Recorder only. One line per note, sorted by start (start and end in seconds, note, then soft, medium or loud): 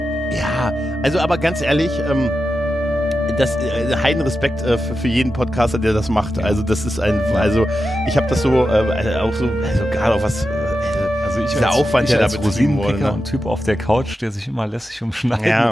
0.00 1.31 D#5 medium
1.50 1.62 D#5 soft
1.60 4.91 D5 medium
7.07 7.54 D5 medium
7.52 7.69 D#5 medium
7.68 7.84 D5 medium
7.82 7.96 F#5 medium
7.94 8.07 G5 medium
8.06 8.14 D#5 medium
8.14 8.29 D5 medium
8.28 8.38 C5 medium
8.36 8.54 A#4 medium
8.52 8.67 A4 medium
8.66 9.14 C5 medium
9.13 9.69 A#4 medium
9.67 10.36 C5 medium
10.34 12.26 D5 medium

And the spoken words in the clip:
Ja, also aber ganz ehrlich, ähm, das äh, heiden Respekt äh, für, für jeden Podcaster, der das macht. Ja. Also das ist ein, also ich habe das so äh, auch so, also gerade auch was, äh, Also ich dieser als, Aufwand, ich der da als betrieben wurde. Rosinenpicker Ne? und Typ auf der Couch, der sich immer lässig um Schneiden Ja.